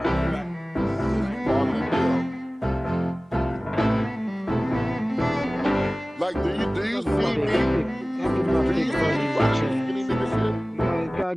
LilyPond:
<<
  \new Staff \with { instrumentName = "String section" } { \time 4/4 \key c \major \tempo 4 = 129 <c' e' g'>8 r4 <c' e' g'>8 <c' e' g'>8 r8 <c' e' g'>8 r8 | <c' f' a'>8 r4 <c' f' a'>8 <c' f' a'>8 r8 <c' f' a'>8 r8 | <c' e' a'>8 r4 <c' e' a'>8 <c' e' a'>8 r8 <c' e' a'>8 r8 | <c' d' g'>8 r4 <c' d' g'>8 <b d' g'>8 r8 <b d' g'>8 r8 |
<c' e' g'>8 r4 <c' e' g'>8 <c' e' g'>8 r8 <c' e' g'>8 r8 | <c' e' a'>8 r4 <c' e' a'>8 <c' e' a'>8 r8 <c' e' a'>8 r8 | }
  \new Staff \with { instrumentName = "Cello" } { \time 4/4 \key c \major e8 g16 f16 e8 g16 b16 a8 g16 b16 c'8 a16 b16 | c'4 r2. | a8 b16 a16 g8 a16 c'16 b8 a16 c'16 d'8 b16 c'16 | d'4 r2. |
c'8 a16 b16 c'4 c'4 e'8 d'8~ | d'8 c'4 b8 a4 r4 | }
  \new Staff \with { instrumentName = "Upright piano" } { \clef bass \time 4/4 \key c \major <c, c e g e'>8 r4 <g,, g, c e g e'>8 <c, c e g e'>8 r8 <g,, g, c e g e'>8 r32 d,32 ees,32 e,32 | <f, c f a f'>8 r4 <c, c f a f'>8 <f, c f a f'>8 r8 <c, c f a f'>8 r32 fis,,32 g,,32 aes,,32 | <a,, a, c e a e'>8 r4 <e,, e, c e a e'>8 <a,, a, c e a e'>8 r8 <e,, e, c e a e'>8 r32 e,32 f,32 fis,32 | <g,, g, d g c' g'>8 r4 <d, d g c' g'>8 <g,, g, d g b g'>8 r8 <d, d g b g'>8 r32 a,,32 bes,,32 b,,32 |
<c, c e g c' g'>8 r4 <g,, g, e g c' g'>8 <c, c e g c' g'>8 r8 <g,, g, e g c' g'>8 r8 | <a,, a, e a c' a'>8 r4 <e,, e, e a c' a'>8 <a,, a, e a c' a'>8 r8 <e,, e, e a c' a'>8 r32 e,32 f,32 fis,32 | }
  \new Staff \with { instrumentName = "Double bass" } { \clef bass \time 4/4 \key c \major c,8 r4 g,,8 c,8 r8 g,,8 ees,8 | f,8 r4 c,8 f,8 r8 c,8 g,,8 | a,,8 r4 e,,8 a,,8 r8 e,,8 f,,8 | g,,8 r4 d,8 g,,8 r8 d,8 bes,,8 |
c,8 r4 g,,8 c,8 r8 g,,8 r8 | a,,8 r4 e,,8 a,,8 r8 e,,8 f,,8 | }
>>